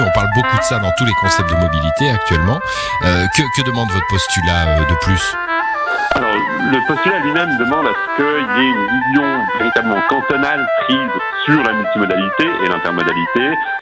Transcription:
0.07 E5
0.19 F5
0.32 A5
0.43 C4
0.59 E5
0.71 F5
0.83 E5
0.97 F5
1.11 B5
1.24 E4
1.40 D5
1.53 E5
1.68 D5
1.83 E5
1.99 A5
2.14 A4
2.33 C5
2.46 D5
2.60 C5
2.75 D5
2.89 B5
3.01 A4
3.15 G5
3.30 A5
3.45 B5
3.59 C5
3.75 G5
3.89 A4
4.02 B5
4.16 C5
4.27 G5
4.41 A5
4.54 G5
4.66 E5
4.79 C5
4.92 B4
5.06 A4
5.20 G4
5.33 F4
5.47 E4
5.61 A5
5.75 D5
5.86 F5
5.98 G#5
6.10 F5
6.22 A4
6.36 B5
6.48 C5
6.59 G5
6.73 A5
6.85 G5
6.96 E4
7.09 A5
7.22 B4
7.34 F5
7.47 G5
7.59 F5
7.71 D5
7.83 B4
7.95 G4
8.07 E4
8.20 D4
8.34 C4
8.47 B3
8.62 B5
8.75 B4
8.88 G5
9.01 A5
9.13 G5
9.22 E4
9.36 A5
9.49 B4
9.60 F5
9.72 G5
9.84 F5
9.95 E4
10.09 A5
10.21 C5
10.32 F5
10.44 G5
10.57 F5
10.67 E5
10.80 D5
10.93 C5
11.08 B4
11.19 A4
11.32 G4
11.45 A4
11.59 G5
11.71 C5
11.84 E5
11.97 F5
12.09 E5
12.21 D5
12.34 C5
12.47 A4
12.59 B4
12.73 A4
12.87 G4
13.00 F4
13.12 B5
13.27 C5
13.39 G5
13.52 A5
13.65 G5

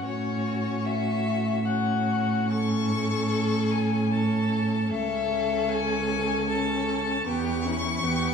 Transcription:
0.05 A2 C#4 F#4 C#5
0.85 E5
1.66 C#4 F#4 F#5
2.51 C#4 A4 C#6
3.71 G#5
4.12 C#4 A4 A5
4.90 C#2 C#4 A4 E5
5.69 G#5
6.49 C#4 A4 A5
7.26 E2 B3 G4 C#6
7.65 C#4 E4
8.03 E2 B3 G4

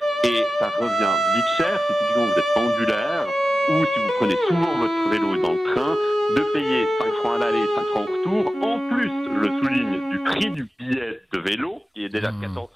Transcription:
Already playing: D5
0.83 E5
1.64 D5
3.28 C#5
4.09 B4
4.50 E4
5.34 F#4
5.76 G#4
6.63 A4
7.10 G#4
8.07 F#4
8.58 C#4

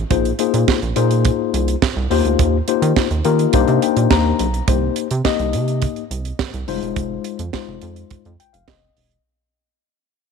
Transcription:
0.10 A#1 A#3 D#4 F4 G#4 C5, kick, closed hi-hat
0.25 closed hi-hat
0.39 A#3 D#4 F4 G#4 C5, closed hi-hat
0.54 A#2, closed hi-hat
0.68 kick, snare
0.82 A#1, closed hi-hat
0.96 A#2 A#3 D#4 F4 G#4 C5, closed hi-hat
1.11 closed hi-hat
1.25 kick, closed hi-hat
1.54 C2, closed hi-hat
1.68 closed hi-hat
1.82 kick, snare
1.96 C2
2.11 D#2 A#3 D#4 F4 G4 C5, open hi-hat
2.25 D2, closed hi-hat
2.39 D#2, kick, closed hi-hat
2.68 A#3 D#4 F4 G4 C5, closed hi-hat
2.82 D#3, closed hi-hat
2.96 kick, snare
3.11 D#2, closed hi-hat
3.25 D#3 A#3 D#4 F4 G4 A#4, closed hi-hat
3.39 closed hi-hat
3.53 C2 A#3 D4 D#4 G4 C5, kick, closed hi-hat
3.68 C3, closed hi-hat
3.82 G5, closed hi-hat
3.97 A#2, closed hi-hat
4.11 D#2 A#5, kick, snare
4.39 B1, closed hi-hat
4.54 closed hi-hat
4.68 C2 A#3 D#4 G4 C5, kick, closed hi-hat
4.96 closed hi-hat
5.11 C3, closed hi-hat
5.24 A#3 D#4 G4 D#5, kick, snare
5.39 C2, closed hi-hat
5.53 C3, closed hi-hat
5.68 closed hi-hat
5.82 kick, closed hi-hat
5.96 closed hi-hat
6.11 C2, closed hi-hat
6.25 closed hi-hat
6.39 kick, snare
6.54 C2, closed hi-hat
6.68 F1 G3 D#4 F4 C5, open hi-hat
6.74 G#3
6.82 E1, closed hi-hat
6.96 F1, kick, closed hi-hat
7.24 closed hi-hat
7.39 F2, closed hi-hat
7.53 G#3 D#4 F4 C5, kick, snare
7.68 F1
7.82 F2, closed hi-hat
7.96 closed hi-hat
8.10 F2, kick, closed hi-hat
8.25 F2, closed hi-hat
8.40 G5, closed hi-hat
8.53 F1 F5, closed hi-hat
8.68 F1 D#5, kick, snare
8.97 E1, open hi-hat
9.11 closed hi-hat

